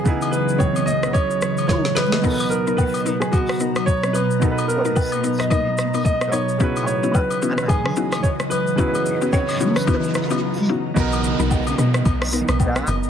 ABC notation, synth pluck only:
X:1
M:4/4
L:1/16
Q:"Swing 16ths" 1/4=110
K:B
V:1 name="Synth pluck"
z16 | [B,DA] z2 [B,DA] z2 [B,DA] z3 [B,DA] z4 z | [B,DA] z2 [B,DA] z2 [B,DA] z [B,DA]3 [B,DA] z2 [B,DA] z | [B,CDEF] z2 [B,CDEF] z2 [B,CDEF] z3 [B,CDEF] z4 z |
[B,CDEF] z2 [B,CDEF] z2 [B,CDEF] z [B,CDEF]3 [B,CDEF] z2 [B,CDEF] z | [B,DA] z2 [B,DA] z2 [B,DA] z3 [B,DA] z4 z |]